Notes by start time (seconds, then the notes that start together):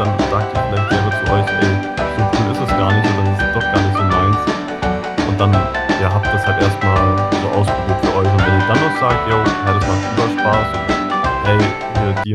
0.03 A3 E4 G4 C5 E5 G5, muted upright bass stroke, ride
0.18 C2 C3 E3 A3 E4 G4 C5 E5 G5, snare, ride
0.39 A3 E4 G4 C5 E5 F#5, muted upright bass stroke, ride
0.55 B1 E3 A3 E4 G4 C5 E5 G5, kick, ride
0.75 A3 E4 G4 C5 E5 G5, muted upright bass stroke, ride
0.90 A1 C3 E3 A3 E4 G4 C5 E5 F#5 G5, kick, snare, ride
1.11 A3 E4 G4 C5 E5 G5, muted upright bass stroke, snare, ride
1.26 G1 G2 D3 E3 G3 B3 G4 B4 D5 G5, kick, ride
1.46 E3 G3 B3 G4 B4 D5 G5, ride
1.61 G2 D3 E3 G3 B3 G4 B4 D5 G5, snare, ride
1.83 E3 G3 B3 G4 B4 D5 G5, muted upright bass stroke, ride
1.97 D2 E3 G3 B3 G4 B4 D5 E5, kick, ride
2.17 E3 G3 B3 G4 B4 D5 G5, ride
2.32 G2 D3 E3 G3 B3 G4 B4 D5 G5, kick, snare, ride
2.53 E3 G3 B3 G4 B4 D5 G5, muted upright bass stroke, snare, ride
2.68 G1 G2 D3 E3 G3 B3 G4 B4 D5 E5 G5, kick, ride
2.88 E3 G3 B3 G4 B4 D5 F#5 A5, ride
3.04 G2 D3 E3 G3 B3 G4 B4 D5 A5, snare, ride
3.25 E3 G3 B3 G4 B4 D5 G5, muted upright bass stroke, ride
3.39 D2 E3 G3 B3 B4 D5 G5, kick, ride
3.43 G4
3.60 E3 G3 B3 G4 B4 D5 G5, ride
3.75 G2 D3 E3 G3 B3 G4 B4 D5 G5, kick, snare, ride
3.95 G3 B3 G4 B4 D5 E5 A5, muted upright bass stroke, ride
4.00 E3
4.10 D2 D3 F#3 A3 B3 F#4 A4 D5 F#5, kick, ride
4.32 A3 B3 F#4 A4 D5 F#5, ride
4.47 D3 F#3 A3 B3 F#4 A4 D5 A5, snare, ride
4.68 A3 B3 F#4 A4 D5 F#5, muted upright bass stroke, ride
4.82 E2 F#3 A3 B3 F#4 A4 D5 F#5, kick, ride
5.03 A3 B3 F#4 A4 D5 F#5, muted upright bass stroke, ride
5.18 D2 D3 F#3 A3 B3 F#4 A4 D5 A5, kick, snare, ride
5.38 B3 F#4 A4 D5 F#5, muted upright bass stroke, ride
5.43 A3
5.53 C2 C3 E3 A3 E4 G4 C5 E5 G5, kick, ride
5.74 A3 E4 G4 C5 E5 F#5 A5, ride
5.89 C3 E3 A3 E4 G4 C5 E5 G5 A5, snare, ride
6.10 A3 E4 G4 C5 E5 G5, muted upright bass stroke, ride
6.23 G1 E3 A3 E4 C5 E5 G5, kick, ride
6.27 G4
6.44 E4 G4 C5 E5 G5, ride
6.49 A3
6.60 C3 E3 A3 E4 G4 C5 E5 G5, kick, snare, ride
6.81 A3 E4 G4 C5 E5 G5, muted upright bass stroke, snare, ride
6.96 G1 G2 D3 E3 G3 B3 G4 B4 D5 G5, kick, ride
7.16 E3 G3 B3 G4 B4 D5 G5, ride
7.31 G2 D3 E3 G3 B3 G4 B4 D5 G5, snare, ride
7.53 E3 G3 B3 G4 B4 D5 G5, muted upright bass stroke, ride
7.67 C2 E3 A3 E4 G4 C5 E5 G5, kick, ride
7.88 A3 E4 G4 C5 E5 G5, ride
8.02 C3 E3 A3 E4 G4 C5 E5 G5, kick, snare, ride
8.24 A3 E4 G4 C5 E5 G5, muted upright bass stroke, snare, ride
8.38 G1 G2 D3 E3 G3 B3 G4 B4 D5 G5, kick, ride
8.59 E3 G3 B3 G4 B4 D5 G5, ride
8.74 G2 D3 E3 G3 B3 G4 B4 D5 G5, snare, ride
8.95 E3 G3 B3 G4 B4 D5 E5 G5, muted upright bass stroke, ride
9.09 D2 F#3 A3 B3 F#4 A4 B4 D5 E5 F#5, kick, ride
9.30 A3 B3 F#4 A4 B4 D5 E5 F#5, ride
9.44 D3 F#3 A3 B3 F#4 A4 D5 F#5, kick, snare, ride
9.66 A3 B3 F#4 A4 D5 F#5, muted upright bass stroke, snare, ride
9.81 G1 G2 D3 E3 G3 B3 G4 B4 D5 G5, kick, crash
10.02 E3 G3 B3 G4 B4 D5 G5, ride
10.15 G2 D3 E3 G3 B3 G4 B4 D5 G5, snare, ride
10.37 G3 B3 G4 B4 D5 G5, muted upright bass stroke, ride
10.41 E3
10.52 D2 E3 G3 B3 B4 D5 E5 G5, kick, ride
10.56 G4
10.72 G3 B3 G4 B4 D5 G5, ride
10.77 E3
10.87 G2 D3 E3 G3 B3 G4 B4 D5 E5 G5, kick, snare, ride
11.08 B3 G4 B4 D5 G5, muted upright bass stroke, snare, ride
11.12 E3 G3
11.23 C2 C3 E3 A3 E4 G4 C5 E5 G5, kick, ride
11.44 E4 G4 B4 C5 E5 G5, ride
11.49 A3
11.58 C3 E3 A3 E4 G4 A4 C5 E5 G5, snare, ride
11.80 A3 E4 G4 C5 E5 G5, muted upright bass stroke, ride
11.94 G2 E3 A3 E4 G4 C5 E5 G5, kick, ride
12.15 A3 E4 G4 B4 C5 E5 G5, ride